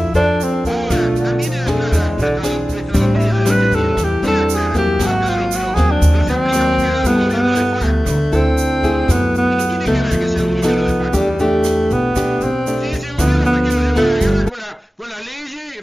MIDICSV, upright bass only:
0, 0, Header, 1, 2, 480
1, 0, Start_track
1, 0, Key_signature, 1, "major"
1, 0, Tempo, 511945
1, 845, Time_signature, 4, 2, 24, 8
1, 13595, End_track
2, 0, Start_track
2, 0, Title_t, "Upright bass"
2, 0, Program_c, 0, 32
2, 0, Note_on_c, 0, 41, 84
2, 109, Note_off_c, 0, 41, 0
2, 129, Note_on_c, 0, 41, 72
2, 809, Note_off_c, 0, 41, 0
2, 847, Note_on_c, 0, 35, 90
2, 1529, Note_off_c, 0, 35, 0
2, 1565, Note_on_c, 0, 41, 76
2, 1788, Note_off_c, 0, 41, 0
2, 1800, Note_on_c, 0, 40, 94
2, 2026, Note_off_c, 0, 40, 0
2, 2042, Note_on_c, 0, 35, 80
2, 2726, Note_off_c, 0, 35, 0
2, 2761, Note_on_c, 0, 33, 94
2, 3446, Note_off_c, 0, 33, 0
2, 3485, Note_on_c, 0, 40, 72
2, 3709, Note_off_c, 0, 40, 0
2, 3722, Note_on_c, 0, 40, 89
2, 3947, Note_off_c, 0, 40, 0
2, 3959, Note_on_c, 0, 40, 80
2, 4645, Note_off_c, 0, 40, 0
2, 4681, Note_on_c, 0, 32, 88
2, 5366, Note_off_c, 0, 32, 0
2, 5400, Note_on_c, 0, 39, 80
2, 5626, Note_off_c, 0, 39, 0
2, 5641, Note_on_c, 0, 39, 90
2, 5866, Note_off_c, 0, 39, 0
2, 5876, Note_on_c, 0, 39, 83
2, 6564, Note_off_c, 0, 39, 0
2, 6600, Note_on_c, 0, 43, 83
2, 7286, Note_off_c, 0, 43, 0
2, 7321, Note_on_c, 0, 38, 70
2, 7547, Note_off_c, 0, 38, 0
2, 7561, Note_on_c, 0, 38, 81
2, 7787, Note_off_c, 0, 38, 0
2, 7806, Note_on_c, 0, 38, 71
2, 8489, Note_off_c, 0, 38, 0
2, 8517, Note_on_c, 0, 42, 82
2, 9204, Note_off_c, 0, 42, 0
2, 9242, Note_on_c, 0, 37, 73
2, 9467, Note_off_c, 0, 37, 0
2, 9481, Note_on_c, 0, 41, 83
2, 9707, Note_off_c, 0, 41, 0
2, 9717, Note_on_c, 0, 36, 66
2, 10404, Note_off_c, 0, 36, 0
2, 10442, Note_on_c, 0, 40, 87
2, 11126, Note_off_c, 0, 40, 0
2, 11165, Note_on_c, 0, 35, 75
2, 11388, Note_off_c, 0, 35, 0
2, 11400, Note_on_c, 0, 35, 81
2, 11626, Note_off_c, 0, 35, 0
2, 11646, Note_on_c, 0, 35, 74
2, 12328, Note_off_c, 0, 35, 0
2, 12363, Note_on_c, 0, 38, 90
2, 13046, Note_off_c, 0, 38, 0
2, 13090, Note_on_c, 0, 33, 71
2, 13311, Note_off_c, 0, 33, 0
2, 13326, Note_on_c, 0, 31, 84
2, 13549, Note_off_c, 0, 31, 0
2, 13595, End_track
0, 0, End_of_file